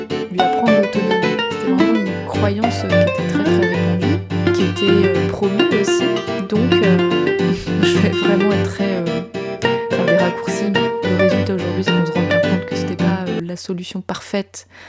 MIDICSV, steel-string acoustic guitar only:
0, 0, Header, 1, 2, 480
1, 0, Start_track
1, 0, Tempo, 279981
1, 1613, Time_signature, 4, 2, 24, 8
1, 22964, End_track
2, 0, Start_track
2, 0, Title_t, "Steel-string acoustic guitar"
2, 0, Program_c, 0, 25
2, 167, Note_on_c, 0, 50, 73
2, 172, Note_on_c, 0, 57, 73
2, 177, Note_on_c, 0, 60, 81
2, 184, Note_on_c, 0, 66, 81
2, 187, Note_on_c, 0, 69, 80
2, 352, Note_off_c, 0, 50, 0
2, 355, Note_off_c, 0, 57, 0
2, 357, Note_off_c, 0, 60, 0
2, 361, Note_off_c, 0, 66, 0
2, 362, Note_off_c, 0, 69, 0
2, 645, Note_on_c, 0, 50, 61
2, 652, Note_on_c, 0, 57, 61
2, 655, Note_on_c, 0, 60, 63
2, 661, Note_on_c, 0, 66, 67
2, 663, Note_on_c, 0, 69, 65
2, 974, Note_off_c, 0, 50, 0
2, 978, Note_off_c, 0, 57, 0
2, 979, Note_off_c, 0, 60, 0
2, 982, Note_off_c, 0, 66, 0
2, 983, Note_off_c, 0, 69, 0
2, 1128, Note_on_c, 0, 50, 79
2, 1135, Note_on_c, 0, 57, 80
2, 1136, Note_on_c, 0, 60, 70
2, 1143, Note_on_c, 0, 66, 75
2, 1147, Note_on_c, 0, 69, 80
2, 1312, Note_off_c, 0, 50, 0
2, 1316, Note_off_c, 0, 57, 0
2, 1316, Note_off_c, 0, 60, 0
2, 1320, Note_off_c, 0, 66, 0
2, 1322, Note_off_c, 0, 69, 0
2, 1613, Note_on_c, 0, 50, 66
2, 1618, Note_on_c, 0, 57, 57
2, 1618, Note_on_c, 0, 60, 64
2, 1628, Note_on_c, 0, 66, 69
2, 1630, Note_on_c, 0, 69, 73
2, 1938, Note_off_c, 0, 50, 0
2, 1941, Note_off_c, 0, 57, 0
2, 1941, Note_off_c, 0, 60, 0
2, 1946, Note_off_c, 0, 66, 0
2, 1947, Note_off_c, 0, 69, 0
2, 2090, Note_on_c, 0, 50, 78
2, 2098, Note_on_c, 0, 57, 77
2, 2099, Note_on_c, 0, 60, 82
2, 2103, Note_on_c, 0, 66, 82
2, 2108, Note_on_c, 0, 69, 87
2, 2273, Note_off_c, 0, 50, 0
2, 2277, Note_off_c, 0, 57, 0
2, 2278, Note_off_c, 0, 60, 0
2, 2280, Note_off_c, 0, 66, 0
2, 2283, Note_off_c, 0, 69, 0
2, 2573, Note_on_c, 0, 50, 58
2, 2578, Note_on_c, 0, 57, 56
2, 2582, Note_on_c, 0, 60, 66
2, 2589, Note_on_c, 0, 66, 70
2, 2590, Note_on_c, 0, 69, 66
2, 2899, Note_off_c, 0, 50, 0
2, 2901, Note_off_c, 0, 57, 0
2, 2903, Note_off_c, 0, 60, 0
2, 2906, Note_off_c, 0, 66, 0
2, 2907, Note_off_c, 0, 69, 0
2, 3049, Note_on_c, 0, 50, 65
2, 3058, Note_on_c, 0, 57, 69
2, 3058, Note_on_c, 0, 60, 82
2, 3064, Note_on_c, 0, 66, 79
2, 3071, Note_on_c, 0, 69, 92
2, 3233, Note_off_c, 0, 50, 0
2, 3237, Note_off_c, 0, 60, 0
2, 3238, Note_off_c, 0, 57, 0
2, 3240, Note_off_c, 0, 66, 0
2, 3244, Note_off_c, 0, 69, 0
2, 3526, Note_on_c, 0, 43, 59
2, 3530, Note_on_c, 0, 50, 68
2, 3537, Note_on_c, 0, 53, 56
2, 3542, Note_on_c, 0, 59, 59
2, 3545, Note_on_c, 0, 62, 73
2, 3548, Note_on_c, 0, 67, 75
2, 3855, Note_off_c, 0, 43, 0
2, 3857, Note_off_c, 0, 50, 0
2, 3860, Note_off_c, 0, 53, 0
2, 3863, Note_off_c, 0, 59, 0
2, 3864, Note_off_c, 0, 62, 0
2, 3865, Note_off_c, 0, 67, 0
2, 4002, Note_on_c, 0, 43, 82
2, 4008, Note_on_c, 0, 50, 81
2, 4015, Note_on_c, 0, 53, 90
2, 4018, Note_on_c, 0, 59, 81
2, 4019, Note_on_c, 0, 67, 82
2, 4020, Note_on_c, 0, 62, 91
2, 4189, Note_off_c, 0, 43, 0
2, 4193, Note_off_c, 0, 50, 0
2, 4196, Note_off_c, 0, 53, 0
2, 4197, Note_off_c, 0, 59, 0
2, 4198, Note_off_c, 0, 67, 0
2, 4199, Note_off_c, 0, 62, 0
2, 4491, Note_on_c, 0, 43, 63
2, 4493, Note_on_c, 0, 50, 61
2, 4497, Note_on_c, 0, 53, 62
2, 4503, Note_on_c, 0, 59, 63
2, 4503, Note_on_c, 0, 62, 74
2, 4509, Note_on_c, 0, 67, 66
2, 4817, Note_off_c, 0, 43, 0
2, 4818, Note_off_c, 0, 50, 0
2, 4820, Note_off_c, 0, 53, 0
2, 4823, Note_off_c, 0, 59, 0
2, 4823, Note_off_c, 0, 62, 0
2, 4826, Note_off_c, 0, 67, 0
2, 4961, Note_on_c, 0, 43, 80
2, 4967, Note_on_c, 0, 50, 85
2, 4967, Note_on_c, 0, 53, 89
2, 4973, Note_on_c, 0, 59, 82
2, 4976, Note_on_c, 0, 62, 88
2, 4982, Note_on_c, 0, 67, 79
2, 5149, Note_off_c, 0, 43, 0
2, 5152, Note_off_c, 0, 50, 0
2, 5152, Note_off_c, 0, 53, 0
2, 5155, Note_off_c, 0, 59, 0
2, 5157, Note_off_c, 0, 62, 0
2, 5159, Note_off_c, 0, 67, 0
2, 5442, Note_on_c, 0, 43, 61
2, 5444, Note_on_c, 0, 50, 68
2, 5450, Note_on_c, 0, 59, 64
2, 5451, Note_on_c, 0, 53, 64
2, 5458, Note_on_c, 0, 62, 68
2, 5460, Note_on_c, 0, 67, 72
2, 5773, Note_off_c, 0, 43, 0
2, 5774, Note_off_c, 0, 50, 0
2, 5777, Note_off_c, 0, 53, 0
2, 5777, Note_off_c, 0, 59, 0
2, 5781, Note_off_c, 0, 62, 0
2, 5781, Note_off_c, 0, 67, 0
2, 5917, Note_on_c, 0, 43, 84
2, 5921, Note_on_c, 0, 50, 71
2, 5922, Note_on_c, 0, 53, 79
2, 5929, Note_on_c, 0, 59, 86
2, 5933, Note_on_c, 0, 67, 90
2, 5934, Note_on_c, 0, 62, 77
2, 6107, Note_off_c, 0, 43, 0
2, 6109, Note_off_c, 0, 50, 0
2, 6110, Note_off_c, 0, 53, 0
2, 6113, Note_off_c, 0, 59, 0
2, 6115, Note_off_c, 0, 62, 0
2, 6115, Note_off_c, 0, 67, 0
2, 6398, Note_on_c, 0, 43, 60
2, 6407, Note_on_c, 0, 50, 69
2, 6410, Note_on_c, 0, 59, 66
2, 6411, Note_on_c, 0, 53, 67
2, 6415, Note_on_c, 0, 62, 66
2, 6421, Note_on_c, 0, 67, 66
2, 6731, Note_off_c, 0, 43, 0
2, 6736, Note_off_c, 0, 50, 0
2, 6737, Note_off_c, 0, 53, 0
2, 6737, Note_off_c, 0, 59, 0
2, 6739, Note_off_c, 0, 62, 0
2, 6743, Note_off_c, 0, 67, 0
2, 6882, Note_on_c, 0, 43, 83
2, 6888, Note_on_c, 0, 50, 75
2, 6892, Note_on_c, 0, 53, 75
2, 6895, Note_on_c, 0, 59, 75
2, 6899, Note_on_c, 0, 62, 83
2, 6904, Note_on_c, 0, 67, 92
2, 7070, Note_off_c, 0, 43, 0
2, 7073, Note_off_c, 0, 50, 0
2, 7075, Note_off_c, 0, 53, 0
2, 7076, Note_off_c, 0, 59, 0
2, 7078, Note_off_c, 0, 62, 0
2, 7080, Note_off_c, 0, 67, 0
2, 7370, Note_on_c, 0, 43, 66
2, 7376, Note_on_c, 0, 50, 59
2, 7380, Note_on_c, 0, 53, 62
2, 7385, Note_on_c, 0, 59, 61
2, 7387, Note_on_c, 0, 62, 60
2, 7392, Note_on_c, 0, 67, 61
2, 7697, Note_off_c, 0, 43, 0
2, 7700, Note_off_c, 0, 50, 0
2, 7702, Note_off_c, 0, 53, 0
2, 7705, Note_off_c, 0, 59, 0
2, 7706, Note_off_c, 0, 62, 0
2, 7708, Note_off_c, 0, 67, 0
2, 7852, Note_on_c, 0, 43, 74
2, 7858, Note_on_c, 0, 50, 79
2, 7861, Note_on_c, 0, 53, 82
2, 7868, Note_on_c, 0, 59, 76
2, 7868, Note_on_c, 0, 62, 75
2, 7872, Note_on_c, 0, 67, 79
2, 8035, Note_off_c, 0, 43, 0
2, 8038, Note_off_c, 0, 50, 0
2, 8040, Note_off_c, 0, 53, 0
2, 8043, Note_off_c, 0, 59, 0
2, 8043, Note_off_c, 0, 62, 0
2, 8045, Note_off_c, 0, 67, 0
2, 8338, Note_on_c, 0, 43, 61
2, 8341, Note_on_c, 0, 50, 60
2, 8342, Note_on_c, 0, 53, 59
2, 8350, Note_on_c, 0, 59, 59
2, 8352, Note_on_c, 0, 67, 62
2, 8353, Note_on_c, 0, 62, 62
2, 8662, Note_off_c, 0, 43, 0
2, 8663, Note_off_c, 0, 50, 0
2, 8664, Note_off_c, 0, 53, 0
2, 8668, Note_off_c, 0, 59, 0
2, 8669, Note_off_c, 0, 62, 0
2, 8669, Note_off_c, 0, 67, 0
2, 8815, Note_on_c, 0, 43, 66
2, 8819, Note_on_c, 0, 50, 83
2, 8824, Note_on_c, 0, 53, 75
2, 8828, Note_on_c, 0, 59, 79
2, 8831, Note_on_c, 0, 62, 75
2, 8834, Note_on_c, 0, 67, 82
2, 8997, Note_off_c, 0, 43, 0
2, 8999, Note_off_c, 0, 50, 0
2, 9001, Note_off_c, 0, 53, 0
2, 9004, Note_off_c, 0, 59, 0
2, 9005, Note_off_c, 0, 62, 0
2, 9007, Note_off_c, 0, 67, 0
2, 9300, Note_on_c, 0, 48, 59
2, 9305, Note_on_c, 0, 55, 70
2, 9311, Note_on_c, 0, 58, 67
2, 9314, Note_on_c, 0, 64, 62
2, 9319, Note_on_c, 0, 67, 65
2, 9623, Note_off_c, 0, 48, 0
2, 9626, Note_off_c, 0, 55, 0
2, 9629, Note_off_c, 0, 58, 0
2, 9630, Note_off_c, 0, 64, 0
2, 9633, Note_off_c, 0, 67, 0
2, 9788, Note_on_c, 0, 55, 88
2, 9789, Note_on_c, 0, 48, 78
2, 9796, Note_on_c, 0, 58, 82
2, 9797, Note_on_c, 0, 64, 86
2, 9804, Note_on_c, 0, 67, 75
2, 9964, Note_off_c, 0, 48, 0
2, 9964, Note_off_c, 0, 55, 0
2, 9968, Note_off_c, 0, 58, 0
2, 9969, Note_off_c, 0, 64, 0
2, 9972, Note_off_c, 0, 67, 0
2, 10272, Note_on_c, 0, 48, 58
2, 10274, Note_on_c, 0, 55, 62
2, 10280, Note_on_c, 0, 58, 60
2, 10282, Note_on_c, 0, 64, 63
2, 10286, Note_on_c, 0, 67, 64
2, 10590, Note_off_c, 0, 48, 0
2, 10591, Note_off_c, 0, 55, 0
2, 10593, Note_off_c, 0, 58, 0
2, 10595, Note_off_c, 0, 64, 0
2, 10597, Note_off_c, 0, 67, 0
2, 10744, Note_on_c, 0, 48, 71
2, 10749, Note_on_c, 0, 55, 75
2, 10756, Note_on_c, 0, 58, 90
2, 10760, Note_on_c, 0, 64, 74
2, 10764, Note_on_c, 0, 67, 73
2, 10923, Note_off_c, 0, 48, 0
2, 10925, Note_off_c, 0, 55, 0
2, 10929, Note_off_c, 0, 58, 0
2, 10930, Note_off_c, 0, 64, 0
2, 10932, Note_off_c, 0, 67, 0
2, 11222, Note_on_c, 0, 43, 58
2, 11226, Note_on_c, 0, 50, 64
2, 11231, Note_on_c, 0, 53, 70
2, 11233, Note_on_c, 0, 59, 66
2, 11240, Note_on_c, 0, 67, 68
2, 11241, Note_on_c, 0, 62, 68
2, 11545, Note_off_c, 0, 43, 0
2, 11547, Note_off_c, 0, 50, 0
2, 11549, Note_off_c, 0, 53, 0
2, 11551, Note_off_c, 0, 59, 0
2, 11554, Note_off_c, 0, 67, 0
2, 11555, Note_off_c, 0, 62, 0
2, 11698, Note_on_c, 0, 43, 71
2, 11706, Note_on_c, 0, 50, 74
2, 11709, Note_on_c, 0, 53, 86
2, 11711, Note_on_c, 0, 59, 72
2, 11713, Note_on_c, 0, 62, 82
2, 11718, Note_on_c, 0, 67, 86
2, 11880, Note_off_c, 0, 43, 0
2, 11884, Note_off_c, 0, 50, 0
2, 11885, Note_off_c, 0, 53, 0
2, 11886, Note_off_c, 0, 59, 0
2, 11887, Note_off_c, 0, 62, 0
2, 11890, Note_off_c, 0, 67, 0
2, 12175, Note_on_c, 0, 43, 61
2, 12179, Note_on_c, 0, 50, 67
2, 12185, Note_on_c, 0, 53, 62
2, 12188, Note_on_c, 0, 59, 69
2, 12190, Note_on_c, 0, 62, 74
2, 12194, Note_on_c, 0, 67, 67
2, 12502, Note_off_c, 0, 43, 0
2, 12504, Note_off_c, 0, 50, 0
2, 12507, Note_off_c, 0, 53, 0
2, 12509, Note_off_c, 0, 59, 0
2, 12509, Note_off_c, 0, 62, 0
2, 12512, Note_off_c, 0, 67, 0
2, 12662, Note_on_c, 0, 43, 79
2, 12663, Note_on_c, 0, 50, 84
2, 12667, Note_on_c, 0, 53, 73
2, 12672, Note_on_c, 0, 62, 83
2, 12673, Note_on_c, 0, 59, 80
2, 12674, Note_on_c, 0, 67, 84
2, 12842, Note_off_c, 0, 43, 0
2, 12843, Note_off_c, 0, 50, 0
2, 12845, Note_off_c, 0, 53, 0
2, 12847, Note_off_c, 0, 62, 0
2, 12848, Note_off_c, 0, 59, 0
2, 12848, Note_off_c, 0, 67, 0
2, 13132, Note_on_c, 0, 43, 59
2, 13138, Note_on_c, 0, 50, 64
2, 13142, Note_on_c, 0, 53, 54
2, 13145, Note_on_c, 0, 59, 62
2, 13150, Note_on_c, 0, 62, 66
2, 13152, Note_on_c, 0, 67, 72
2, 13461, Note_off_c, 0, 43, 0
2, 13464, Note_off_c, 0, 50, 0
2, 13466, Note_off_c, 0, 53, 0
2, 13467, Note_off_c, 0, 59, 0
2, 13470, Note_off_c, 0, 62, 0
2, 13471, Note_off_c, 0, 67, 0
2, 13615, Note_on_c, 0, 43, 79
2, 13619, Note_on_c, 0, 50, 84
2, 13622, Note_on_c, 0, 53, 79
2, 13624, Note_on_c, 0, 59, 75
2, 13627, Note_on_c, 0, 62, 76
2, 13633, Note_on_c, 0, 67, 83
2, 13799, Note_off_c, 0, 43, 0
2, 13801, Note_off_c, 0, 50, 0
2, 13803, Note_off_c, 0, 53, 0
2, 13804, Note_off_c, 0, 59, 0
2, 13805, Note_off_c, 0, 62, 0
2, 13808, Note_off_c, 0, 67, 0
2, 14095, Note_on_c, 0, 43, 60
2, 14100, Note_on_c, 0, 50, 60
2, 14103, Note_on_c, 0, 59, 62
2, 14105, Note_on_c, 0, 53, 63
2, 14109, Note_on_c, 0, 62, 59
2, 14112, Note_on_c, 0, 67, 76
2, 14423, Note_off_c, 0, 43, 0
2, 14425, Note_off_c, 0, 50, 0
2, 14426, Note_off_c, 0, 59, 0
2, 14428, Note_off_c, 0, 53, 0
2, 14430, Note_off_c, 0, 62, 0
2, 14431, Note_off_c, 0, 67, 0
2, 14577, Note_on_c, 0, 43, 78
2, 14582, Note_on_c, 0, 50, 67
2, 14589, Note_on_c, 0, 53, 78
2, 14589, Note_on_c, 0, 62, 91
2, 14591, Note_on_c, 0, 59, 78
2, 14595, Note_on_c, 0, 67, 83
2, 14760, Note_off_c, 0, 43, 0
2, 14763, Note_off_c, 0, 50, 0
2, 14766, Note_off_c, 0, 53, 0
2, 14766, Note_off_c, 0, 62, 0
2, 14768, Note_off_c, 0, 59, 0
2, 14769, Note_off_c, 0, 67, 0
2, 15056, Note_on_c, 0, 48, 59
2, 15062, Note_on_c, 0, 55, 61
2, 15070, Note_on_c, 0, 58, 60
2, 15076, Note_on_c, 0, 64, 65
2, 15078, Note_on_c, 0, 67, 66
2, 15383, Note_off_c, 0, 48, 0
2, 15387, Note_off_c, 0, 55, 0
2, 15391, Note_off_c, 0, 58, 0
2, 15393, Note_off_c, 0, 64, 0
2, 15394, Note_off_c, 0, 67, 0
2, 15533, Note_on_c, 0, 48, 75
2, 15537, Note_on_c, 0, 55, 81
2, 15541, Note_on_c, 0, 58, 82
2, 15546, Note_on_c, 0, 64, 84
2, 15548, Note_on_c, 0, 67, 80
2, 15718, Note_off_c, 0, 48, 0
2, 15721, Note_off_c, 0, 55, 0
2, 15722, Note_off_c, 0, 58, 0
2, 15725, Note_off_c, 0, 64, 0
2, 15726, Note_off_c, 0, 67, 0
2, 16010, Note_on_c, 0, 48, 55
2, 16016, Note_on_c, 0, 55, 62
2, 16024, Note_on_c, 0, 58, 65
2, 16024, Note_on_c, 0, 64, 60
2, 16029, Note_on_c, 0, 67, 64
2, 16340, Note_off_c, 0, 48, 0
2, 16343, Note_off_c, 0, 55, 0
2, 16348, Note_off_c, 0, 58, 0
2, 16348, Note_off_c, 0, 64, 0
2, 16350, Note_off_c, 0, 67, 0
2, 16496, Note_on_c, 0, 48, 82
2, 16499, Note_on_c, 0, 55, 69
2, 16505, Note_on_c, 0, 58, 74
2, 16512, Note_on_c, 0, 64, 80
2, 16516, Note_on_c, 0, 67, 77
2, 16680, Note_off_c, 0, 48, 0
2, 16682, Note_off_c, 0, 55, 0
2, 16685, Note_off_c, 0, 58, 0
2, 16688, Note_off_c, 0, 64, 0
2, 16690, Note_off_c, 0, 67, 0
2, 16978, Note_on_c, 0, 48, 63
2, 16983, Note_on_c, 0, 55, 66
2, 16991, Note_on_c, 0, 58, 69
2, 16993, Note_on_c, 0, 64, 60
2, 16996, Note_on_c, 0, 67, 72
2, 17304, Note_off_c, 0, 48, 0
2, 17307, Note_off_c, 0, 55, 0
2, 17311, Note_off_c, 0, 58, 0
2, 17312, Note_off_c, 0, 64, 0
2, 17314, Note_off_c, 0, 67, 0
2, 17458, Note_on_c, 0, 48, 73
2, 17468, Note_on_c, 0, 55, 76
2, 17470, Note_on_c, 0, 58, 74
2, 17472, Note_on_c, 0, 64, 86
2, 17477, Note_on_c, 0, 67, 86
2, 17641, Note_off_c, 0, 48, 0
2, 17646, Note_off_c, 0, 55, 0
2, 17647, Note_off_c, 0, 58, 0
2, 17649, Note_off_c, 0, 64, 0
2, 17651, Note_off_c, 0, 67, 0
2, 17941, Note_on_c, 0, 48, 56
2, 17949, Note_on_c, 0, 55, 65
2, 17953, Note_on_c, 0, 58, 60
2, 17958, Note_on_c, 0, 64, 64
2, 17959, Note_on_c, 0, 67, 67
2, 18266, Note_off_c, 0, 48, 0
2, 18270, Note_off_c, 0, 55, 0
2, 18272, Note_off_c, 0, 58, 0
2, 18275, Note_off_c, 0, 64, 0
2, 18275, Note_off_c, 0, 67, 0
2, 18420, Note_on_c, 0, 48, 79
2, 18422, Note_on_c, 0, 55, 74
2, 18426, Note_on_c, 0, 58, 79
2, 18433, Note_on_c, 0, 64, 82
2, 18437, Note_on_c, 0, 67, 79
2, 18602, Note_off_c, 0, 48, 0
2, 18603, Note_off_c, 0, 55, 0
2, 18605, Note_off_c, 0, 58, 0
2, 18609, Note_off_c, 0, 64, 0
2, 18611, Note_off_c, 0, 67, 0
2, 18898, Note_on_c, 0, 43, 58
2, 18901, Note_on_c, 0, 50, 61
2, 18908, Note_on_c, 0, 53, 59
2, 18912, Note_on_c, 0, 62, 70
2, 18913, Note_on_c, 0, 59, 65
2, 18919, Note_on_c, 0, 67, 69
2, 19224, Note_off_c, 0, 43, 0
2, 19226, Note_off_c, 0, 50, 0
2, 19229, Note_off_c, 0, 53, 0
2, 19232, Note_off_c, 0, 59, 0
2, 19232, Note_off_c, 0, 62, 0
2, 19235, Note_off_c, 0, 67, 0
2, 19379, Note_on_c, 0, 43, 79
2, 19382, Note_on_c, 0, 50, 85
2, 19391, Note_on_c, 0, 53, 79
2, 19392, Note_on_c, 0, 59, 90
2, 19394, Note_on_c, 0, 62, 98
2, 19394, Note_on_c, 0, 67, 91
2, 19561, Note_off_c, 0, 43, 0
2, 19563, Note_off_c, 0, 50, 0
2, 19568, Note_off_c, 0, 53, 0
2, 19568, Note_off_c, 0, 59, 0
2, 19569, Note_off_c, 0, 62, 0
2, 19569, Note_off_c, 0, 67, 0
2, 19858, Note_on_c, 0, 43, 60
2, 19868, Note_on_c, 0, 50, 66
2, 19868, Note_on_c, 0, 53, 65
2, 19874, Note_on_c, 0, 59, 70
2, 19877, Note_on_c, 0, 62, 62
2, 19877, Note_on_c, 0, 67, 64
2, 20184, Note_off_c, 0, 43, 0
2, 20189, Note_off_c, 0, 50, 0
2, 20189, Note_off_c, 0, 53, 0
2, 20193, Note_off_c, 0, 59, 0
2, 20194, Note_off_c, 0, 62, 0
2, 20194, Note_off_c, 0, 67, 0
2, 20336, Note_on_c, 0, 43, 79
2, 20340, Note_on_c, 0, 50, 75
2, 20345, Note_on_c, 0, 53, 82
2, 20348, Note_on_c, 0, 59, 80
2, 20354, Note_on_c, 0, 62, 79
2, 20355, Note_on_c, 0, 67, 85
2, 20520, Note_off_c, 0, 43, 0
2, 20522, Note_off_c, 0, 50, 0
2, 20525, Note_off_c, 0, 53, 0
2, 20526, Note_off_c, 0, 59, 0
2, 20529, Note_off_c, 0, 62, 0
2, 20529, Note_off_c, 0, 67, 0
2, 20821, Note_on_c, 0, 43, 59
2, 20826, Note_on_c, 0, 50, 62
2, 20826, Note_on_c, 0, 53, 61
2, 20833, Note_on_c, 0, 59, 60
2, 20835, Note_on_c, 0, 62, 64
2, 20841, Note_on_c, 0, 67, 65
2, 21146, Note_off_c, 0, 43, 0
2, 21148, Note_off_c, 0, 50, 0
2, 21148, Note_off_c, 0, 53, 0
2, 21152, Note_off_c, 0, 59, 0
2, 21153, Note_off_c, 0, 62, 0
2, 21156, Note_off_c, 0, 67, 0
2, 21305, Note_on_c, 0, 43, 80
2, 21309, Note_on_c, 0, 50, 74
2, 21312, Note_on_c, 0, 59, 84
2, 21315, Note_on_c, 0, 53, 88
2, 21319, Note_on_c, 0, 62, 85
2, 21325, Note_on_c, 0, 67, 88
2, 21484, Note_off_c, 0, 43, 0
2, 21486, Note_off_c, 0, 50, 0
2, 21488, Note_off_c, 0, 59, 0
2, 21489, Note_off_c, 0, 53, 0
2, 21492, Note_off_c, 0, 62, 0
2, 21494, Note_off_c, 0, 67, 0
2, 21785, Note_on_c, 0, 43, 58
2, 21790, Note_on_c, 0, 50, 59
2, 21794, Note_on_c, 0, 59, 58
2, 21795, Note_on_c, 0, 62, 67
2, 21796, Note_on_c, 0, 53, 56
2, 21803, Note_on_c, 0, 67, 62
2, 22108, Note_off_c, 0, 43, 0
2, 22110, Note_off_c, 0, 50, 0
2, 22112, Note_off_c, 0, 59, 0
2, 22113, Note_off_c, 0, 53, 0
2, 22113, Note_off_c, 0, 62, 0
2, 22116, Note_off_c, 0, 67, 0
2, 22264, Note_on_c, 0, 43, 78
2, 22266, Note_on_c, 0, 50, 82
2, 22270, Note_on_c, 0, 53, 77
2, 22276, Note_on_c, 0, 59, 73
2, 22281, Note_on_c, 0, 62, 81
2, 22281, Note_on_c, 0, 67, 75
2, 22443, Note_off_c, 0, 43, 0
2, 22445, Note_off_c, 0, 50, 0
2, 22446, Note_off_c, 0, 53, 0
2, 22449, Note_off_c, 0, 59, 0
2, 22452, Note_off_c, 0, 62, 0
2, 22452, Note_off_c, 0, 67, 0
2, 22734, Note_on_c, 0, 50, 56
2, 22743, Note_on_c, 0, 57, 59
2, 22747, Note_on_c, 0, 66, 57
2, 22749, Note_on_c, 0, 60, 62
2, 22757, Note_on_c, 0, 69, 62
2, 22964, Note_off_c, 0, 50, 0
2, 22964, Note_off_c, 0, 57, 0
2, 22964, Note_off_c, 0, 60, 0
2, 22964, Note_off_c, 0, 66, 0
2, 22964, Note_off_c, 0, 69, 0
2, 22964, End_track
0, 0, End_of_file